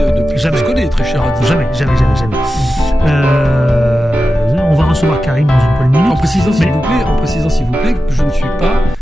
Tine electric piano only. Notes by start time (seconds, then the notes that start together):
Already playing: D4 F#4 A4 D5
0.54 D4 F#4 A4 D5
0.77 A5
0.99 D4 G4 B4 D5 G5
1.22 D4 G4 B4 D5
1.43 D4 G4 B4 D5 E5
1.88 C4 E4 G4 C5
2.33 C4 E4 G4 C5
2.78 C4 E4 A4 C5
3.00 C4 E4 A4 C5
3.22 C4 E4 A4 C5
3.44 D4 F#4 A4 D5
4.13 D4 F#4 A4 D5
4.36 A5
4.57 D4 G4 B4 D5 G5
4.80 D4 G4 B4 D5 E5
5.03 D4 G4 A#4 D5
5.08 B4
5.49 E4 G4 C5 E5
5.94 E4 G4 C5 E5
6.39 E4 A4 C5 E5
6.62 E4 A4 C5 D5
6.85 E4 A4 C5 E5
7.06 D4 F#4 A4 D5
7.74 D4 F#4 A4 D5
8.19 D4 G4 B4 D5
8.42 D4 G4 B4 D5
8.63 D4 G4 B4 D5